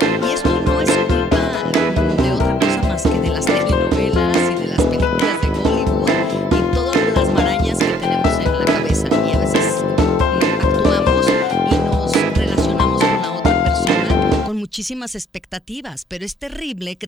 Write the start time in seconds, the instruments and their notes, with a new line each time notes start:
Already playing: tonewheel organ F3 A3 C4
0.01 tuba A1, horn section C4 C5, upright piano F4 A4 C5, clean electric guitar F4 A4 C5, finger snap, snare, closed hi-hat
0.22 horn section D4 D5, upright piano F4 A4 C5, closed hi-hat
0.34 snare
0.44 tuba F1, upright piano F4 A4 C5, kick, snare, closed hi-hat
0.66 horn section C4 C5, upright piano F4 A4 C5, kick, closed hi-hat
0.77 tuba G1
0.87 clean electric guitar F4 A4 C5, upright piano F4 A4 C5, finger snap, snare, closed hi-hat
1.09 tuba F1, upright piano F4 A4 C5, kick, closed hi-hat
1.31 tuba E1, tonewheel organ E3 G#3 B3, upright piano E3 E4 G#4 B4, kick, snare, closed hi-hat
1.42 closed hi-hat
1.53 upright piano E4 G#4 B4, closed hi-hat
1.63 tuba E1
1.74 tuba E2, clean electric guitar E4 G#4 B4, upright piano E4 G#4 B4, finger snap, snare, closed hi-hat
1.96 tuba D#2, upright piano E4 G#4 B4, kick, closed hi-hat
2.08 snare
2.18 upright piano C3 E4 G4 C5, tuba C3, tonewheel organ G3 C4, kick, snare, closed hi-hat
2.39 tuba C2, upright piano E4 G4 A#4, kick, closed hi-hat
2.61 tuba G2, clean electric guitar E4 G4 C5, upright piano E5 G5, finger snap, snare, closed hi-hat
2.83 tuba G1, upright piano C5 E5, kick, closed hi-hat
3.04 tuba F1, tonewheel organ F3 A3 C4, upright piano F3 A3 C4 A4, kick, snare, closed hi-hat
3.26 kick, closed hi-hat
3.36 tuba F1
3.47 tuba G1, clean electric guitar F4 A4 C5, upright piano D5, finger snap, snare, closed hi-hat
3.69 tuba F1, upright piano C5, kick, closed hi-hat
3.87 upright piano C5
3.91 tuba C2, upright piano A4, kick, snare, closed hi-hat
4.13 tuba F2, upright piano F4, kick, closed hi-hat
4.34 clean electric guitar F4 A4 C5, finger snap, snare, closed hi-hat
4.56 tuba F1, closed hi-hat
4.78 tuba E1, upright piano E3 G#3 B3, tonewheel organ G#3 B3 E4, kick, snare, closed hi-hat
5.00 upright piano B4, kick, closed hi-hat
5.10 tuba E1
5.19 clean electric guitar E4 G#4 B4, finger snap, snare, closed hi-hat
5.32 tuba G#1
5.43 tuba G#1, kick, closed hi-hat
5.54 snare, closed hi-hat
5.64 tuba A1, upright piano E3 A3 C4 A4, tonewheel organ A3 C4 E4, kick, snare, closed hi-hat
5.86 tuba G1, kick, closed hi-hat
6.07 clean electric guitar E4 A4 C5, upright piano E4, finger snap, snare, closed hi-hat
6.29 tuba G1, closed hi-hat
6.51 tuba F1, tonewheel organ F4, upright piano F4, kick, snare, closed hi-hat
6.73 kick, closed hi-hat
6.93 tuba A1, clean electric guitar F4 A4 C5, upright piano A4, finger snap, snare, closed hi-hat
7.16 tuba G1, upright piano F3 A3 C4 C5, kick, closed hi-hat
7.27 snare
7.38 upright piano F5, kick, snare, closed hi-hat
7.59 tuba F1, kick, closed hi-hat
7.70 closed hi-hat
7.80 clean electric guitar F4 A4 C5, finger snap, snare, closed hi-hat
8.03 tuba F1, upright piano G5, closed hi-hat
8.24 tuba E1, upright piano E3 G#3 B3 E5, tonewheel organ G#3 B3 E4, kick, snare, closed hi-hat
8.45 upright piano B4, kick, closed hi-hat
8.57 tuba E1
8.67 clean electric guitar E4 G#4 B4, upright piano E5, finger snap, snare, closed hi-hat
8.89 tuba G#1, kick, closed hi-hat
9.11 tuba A1, upright piano E3 A3 C4 E5, tonewheel organ A3 C4, snare, closed hi-hat
9.33 tuba G1, kick, closed hi-hat
9.54 clean electric guitar E4 A4 C5, upright piano C5, finger snap, snare, closed hi-hat
9.77 tuba G1, closed hi-hat
9.98 tuba F1, upright piano F3 A3 C4 A4, tonewheel organ F4, kick, snare, closed hi-hat
10.19 upright piano C5, kick, closed hi-hat
10.31 tuba F1
10.41 tuba A1, clean electric guitar F4 A4 C5, finger snap, snare, closed hi-hat
10.62 tuba G1, upright piano C5, kick, closed hi-hat
10.74 closed hi-hat
10.85 tuba F1, upright piano D5, kick, snare, closed hi-hat
11.00 upright piano D5
11.06 tuba C2, upright piano C5, kick, closed hi-hat
11.27 clean electric guitar F4 A4 C5, finger snap, snare, closed hi-hat
11.42 upright piano F#5
11.50 tuba F1, upright piano G5, closed hi-hat
11.71 tuba E1, upright piano E3 G#3 B3, tonewheel organ G#3 B3 E4, kick, snare, closed hi-hat
11.92 kick, closed hi-hat
12.04 tuba E1
12.14 tuba G#1, clean electric guitar E4 G#4 B4, finger snap, snare, closed hi-hat
12.35 tuba F#1, kick, closed hi-hat
12.47 snare, closed hi-hat
12.57 tuba A1, upright piano E3 A3 C4, tonewheel organ A3 C4, kick, snare, closed hi-hat
12.80 tuba C2, upright piano C6, kick, closed hi-hat
13.01 clean electric guitar E4 A4 C5, upright piano A5, finger snap, snare, closed hi-hat
13.24 closed hi-hat
13.44 tuba F1, tonewheel organ F4, upright piano F5, kick, snare, closed hi-hat
13.66 kick, closed hi-hat
13.77 tuba F1
13.87 tuba A1, clean electric guitar F4 A4 C5, finger snap, snare, closed hi-hat
14.09 tuba G1, upright piano F3 A3 C4 G5, kick, closed hi-hat
14.32 kick, snare, closed hi-hat